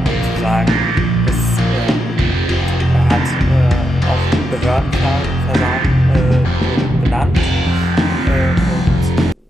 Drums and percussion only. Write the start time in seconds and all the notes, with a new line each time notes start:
0.06 kick, ride
0.36 ride
0.67 snare, ride
0.97 kick, ride
1.28 kick, ride
1.58 ride
1.88 snare, ride
2.19 kick, ride
2.49 ride
2.80 ride
3.10 snare, ride
3.41 kick, ride
3.71 kick, ride
4.02 ride
4.32 snare, ride
4.63 ride
4.78 kick
4.93 kick, ride
5.24 ride
5.54 snare, ride
5.84 kick, ride
6.15 kick, snare
6.31 snare
6.61 snare
6.77 snare
7.06 kick
7.22 floor tom
7.36 kick, crash
7.97 snare, open hi-hat
8.27 kick
8.57 kick, open hi-hat
8.87 kick
9.17 snare, open hi-hat